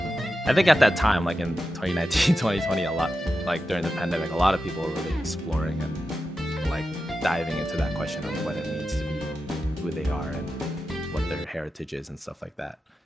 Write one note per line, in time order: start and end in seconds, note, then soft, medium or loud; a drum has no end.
0.00 0.18 F5 medium
0.00 muted clean electric guitar stroke soft
0.05 0.29 A2 medium
0.05 mid tom medium
0.16 0.46 F5 medium
0.16 muted clean electric guitar stroke soft
0.16 hi-hat pedal medium
0.16 mid tom medium
0.16 muted conga soft
0.45 0.72 G2 medium
0.45 0.60 E3 medium
0.45 0.60 A3 medium
0.45 0.59 C4 medium
0.45 0.59 G4 medium
0.45 0.74 D#5 loud
0.45 hi-hat pedal medium
0.45 mid tom medium
0.45 high conga medium
0.60 muted clean electric guitar stroke soft
0.60 floor tom medium
0.72 1.00 F2 medium
0.72 0.97 G3 medium
0.72 0.98 C4 medium
0.72 0.98 F4 medium
0.72 0.98 A4 medium
0.72 1.02 F5 medium
0.72 muted clean electric guitar stroke soft
0.72 floor tom loud
0.72 hi-hat pedal medium
0.87 1.00 A3 medium
0.87 1.00 C4 soft
0.87 1.00 G4 medium
0.87 floor tom medium
1.00 1.40 F2 medium
1.00 1.19 E3 medium
1.00 1.97 G3 medium
1.00 1.19 A3 medium
1.00 1.98 C4 medium
1.00 1.19 C4 medium
1.00 1.98 F4 medium
1.00 1.19 G4 medium
1.00 1.98 A4 medium
1.00 kick medium
1.00 ride medium
1.28 1.44 E3 medium
1.28 1.43 A3 medium
1.28 1.42 C4 medium
1.28 1.41 G4 medium
1.28 hi-hat pedal medium
1.28 ride soft
1.42 1.57 C2 medium
1.42 1.55 A3 soft
1.42 1.56 C4 medium
1.42 1.56 G4 soft
1.42 ride soft
1.56 muted clean electric guitar stroke soft
1.56 snare medium
1.56 ride medium
1.56 muted conga soft
1.56 high conga medium
1.72 muted clean electric guitar stroke soft
1.72 muted fretless electric bass stroke soft
1.84 2.16 F2 medium
1.84 muted clean electric guitar stroke soft
1.84 hi-hat pedal medium
1.84 ride medium
1.89 2.17 G4 medium
2.00 muted clean electric guitar stroke soft
2.00 ride medium
2.14 2.39 F3 medium
2.14 2.60 A4 medium
2.14 kick medium
2.14 ride medium
2.27 muted clean electric guitar stroke soft
2.42 2.57 E3 medium
2.42 2.56 A3 medium
2.42 2.55 C4 medium
2.42 2.55 G4 medium
2.42 snare soft
2.42 hi-hat pedal medium
2.42 ride medium
2.42 muted conga soft
2.42 high conga medium
2.56 2.69 C2 medium
2.56 2.96 E5 loud
2.56 muted clean electric guitar stroke soft
2.56 snare soft
2.70 2.88 E3 medium
2.70 2.88 A3 medium
2.70 2.88 C4 medium
2.70 2.88 G4 medium
2.70 snare loud
2.70 ride medium
2.70 high conga medium
2.86 muted fretless electric bass stroke soft
2.97 3.12 C2 medium
2.97 3.22 G3 medium
2.97 3.22 C4 medium
2.97 3.22 F4 medium
2.97 3.23 C5 medium
2.97 3.51 D5 medium
2.97 muted clean electric guitar stroke soft
2.97 hi-hat pedal medium
2.97 ride medium
3.13 muted clean electric guitar stroke soft
3.13 ride medium
3.25 3.52 F2 medium
3.25 3.44 E3 medium
3.25 4.23 G3 medium
3.25 3.44 A3 medium
3.25 4.22 C4 medium
3.25 3.44 C4 medium
3.25 4.23 F4 medium
3.25 3.44 G4 medium
3.25 4.23 A4 medium
3.25 kick loud
3.25 ride medium
3.55 3.70 E3 medium
3.55 3.69 A3 medium
3.55 3.68 C4 medium
3.55 3.68 G4 medium
3.55 hi-hat pedal medium
3.55 ride medium
3.69 4.06 F3 medium
3.69 3.81 A3 soft
3.69 3.81 C4 soft
3.69 3.82 G4 medium
3.69 snare soft
3.69 ride medium
3.82 4.13 C5 loud
3.82 muted clean electric guitar stroke soft
3.82 snare medium
3.82 ride medium
3.82 muted conga soft
3.82 high conga medium
3.97 muted clean electric guitar stroke soft
4.11 4.36 F3 medium
4.11 5.20 G4 medium
4.11 muted clean electric guitar stroke soft
4.11 hi-hat pedal medium
4.11 ride medium
4.25 muted clean electric guitar stroke soft
4.25 ride soft
4.39 4.65 C2 medium
4.39 kick medium
4.39 ride medium
4.54 muted clean electric guitar stroke soft
4.67 4.82 E3 soft
4.67 4.82 A3 medium
4.67 4.82 C4 medium
4.67 4.82 G4 medium
4.67 snare soft
4.67 hi-hat pedal medium
4.67 ride medium
4.67 muted conga soft
4.67 high conga medium
4.83 5.20 F3 medium
4.83 muted clean electric guitar stroke soft
4.83 snare soft
4.83 ride medium
4.95 5.13 E3 medium
4.95 5.13 A3 medium
4.95 5.13 C4 medium
4.95 5.13 G4 medium
4.95 snare loud
4.95 ride medium
4.95 high conga medium
5.11 kick medium
5.23 5.37 F2 medium
5.23 5.48 G3 medium
5.23 5.48 C4 medium
5.23 5.48 F4 medium
5.23 5.48 G4 medium
5.23 muted clean electric guitar stroke soft
5.23 hi-hat pedal medium
5.23 ride medium
5.39 muted clean electric guitar stroke soft
5.39 ride medium
5.51 5.90 D#2 medium
5.51 5.70 F3 medium
5.51 6.48 G3 medium
5.51 5.70 A#3 medium
5.51 6.49 C4 medium
5.51 5.70 D4 medium
5.51 6.48 F4 medium
5.51 5.70 G4 medium
5.51 6.49 A#4 medium
5.51 kick medium
5.51 ride medium
5.80 5.95 F3 medium
5.80 5.95 A#3 medium
5.80 5.95 D4 loud
5.80 5.95 G4 medium
5.80 hi-hat pedal medium
5.80 ride soft
5.95 6.08 A#1 medium
5.95 6.08 A#3 soft
5.95 6.08 D4 soft
5.95 6.09 G4 medium
5.95 ride medium
6.08 muted clean electric guitar stroke soft
6.08 snare medium
6.08 ride medium
6.08 muted conga soft
6.08 high conga medium
6.25 muted clean electric guitar stroke soft
6.25 muted fretless electric bass stroke soft
6.37 6.67 D#2 medium
6.37 6.57 A4 medium
6.37 muted clean electric guitar stroke soft
6.37 hi-hat pedal medium
6.37 ride medium
6.52 muted clean electric guitar stroke soft
6.52 ride soft
6.58 6.64 C5 medium
6.62 6.90 D#3 medium
6.62 7.09 A#4 medium
6.62 6.65 C5 medium
6.62 kick medium
6.62 ride medium
6.81 muted clean electric guitar stroke soft
6.92 7.09 F3 medium
6.92 7.08 A#3 medium
6.92 7.07 D4 medium
6.92 snare soft
6.92 hi-hat pedal medium
6.92 ride medium
6.92 muted conga soft
6.92 high conga medium
6.96 7.07 G4 medium
7.08 7.21 A#1 medium
7.08 7.50 F5 loud
7.08 muted clean electric guitar stroke soft
7.21 7.39 F3 medium
7.21 7.39 A#3 medium
7.21 7.39 D4 medium
7.21 7.39 G4 medium
7.21 snare loud
7.21 ride medium
7.21 high conga medium
7.37 muted fretless electric bass stroke soft
7.50 7.64 A#1 medium
7.50 7.74 G3 medium
7.50 7.75 C4 medium
7.50 7.75 F4 medium
7.50 7.75 A4 medium
7.50 8.17 D5 medium
7.50 muted clean electric guitar stroke soft
7.50 hi-hat pedal medium
7.50 ride medium
7.65 muted clean electric guitar stroke soft
7.65 ride medium
7.77 8.03 G#1 medium
7.77 7.95 D#3 medium
7.77 8.74 G3 medium
7.77 7.96 A#3 medium
7.77 8.75 C4 medium
7.77 7.96 C4 medium
7.77 8.75 F4 medium
7.77 7.96 G4 medium
7.77 8.75 A#4 medium
7.77 kick medium
7.77 ride medium
8.06 8.21 D#3 medium
8.06 8.21 A#3 medium
8.06 8.21 C4 medium
8.06 8.20 G4 medium
8.06 hi-hat pedal medium
8.06 ride soft
8.21 8.59 G#2 medium
8.21 8.34 A#3 soft
8.21 8.34 C4 soft
8.21 8.35 G4 soft
8.21 9.31 C5 medium
8.21 ride medium
8.34 muted clean electric guitar stroke soft
8.34 snare medium
8.34 ride medium
8.34 muted conga soft
8.34 high conga medium
8.51 muted clean electric guitar stroke soft
8.51 snare soft
8.64 8.89 G#2 medium
8.64 muted clean electric guitar stroke soft
8.64 hi-hat pedal medium
8.64 ride medium
8.79 muted clean electric guitar stroke soft
8.79 ride medium
8.92 9.17 D#2 medium
8.92 kick medium
8.92 ride medium
9.07 muted clean electric guitar stroke soft
9.19 9.46 D2 medium
9.19 9.35 D#3 medium
9.19 9.35 A#3 medium
9.19 9.35 C4 medium
9.19 9.35 G4 medium
9.19 snare soft
9.19 hi-hat pedal medium
9.19 ride medium
9.19 muted conga soft
9.19 high conga medium
9.35 muted clean electric guitar stroke soft
9.35 ride medium
9.47 9.74 D#2 medium
9.47 9.66 D#3 medium
9.47 9.66 A#3 medium
9.47 9.66 C4 medium
9.47 9.66 G4 medium
9.47 snare loud
9.47 ride medium
9.47 high conga medium
9.63 kick medium
9.76 10.02 F2 medium
9.76 10.00 G3 medium
9.76 10.00 C4 medium
9.76 10.00 F4 medium
9.76 10.01 G4 medium
9.76 muted clean electric guitar stroke soft
9.76 hi-hat pedal medium
9.76 ride medium
9.91 muted clean electric guitar stroke soft
9.91 ride medium
10.04 10.43 F1 medium
10.04 10.22 E3 medium
10.04 11.01 G3 medium
10.04 10.23 A3 medium
10.04 11.01 C4 medium
10.04 10.23 C4 medium
10.04 11.01 F4 medium
10.04 10.23 G4 medium
10.04 11.01 A4 medium
10.04 kick loud
10.04 ride medium
10.21 snare soft
10.33 10.48 E3 medium
10.33 10.47 A3 medium
10.33 10.47 C4 medium
10.33 10.46 G4 medium
10.33 hi-hat pedal medium
10.33 ride soft
10.47 10.60 C2 medium
10.47 10.61 A3 soft
10.47 10.61 C4 medium
10.47 10.61 G4 medium
10.47 snare soft
10.47 ride medium
10.60 muted clean electric guitar stroke soft
10.60 snare loud
10.60 ride medium
10.60 muted conga soft
10.60 high conga loud
10.76 muted clean electric guitar stroke soft
10.76 muted fretless electric bass stroke soft
10.76 snare soft
10.88 11.19 F1 medium
10.88 11.16 G4 medium
10.88 muted clean electric guitar stroke soft
10.88 hi-hat pedal medium
10.88 ride medium
11.03 muted clean electric guitar stroke soft
11.03 ride medium
11.17 11.42 F2 medium
11.17 11.44 A4 medium
11.17 kick medium
11.17 ride medium
11.31 muted clean electric guitar stroke soft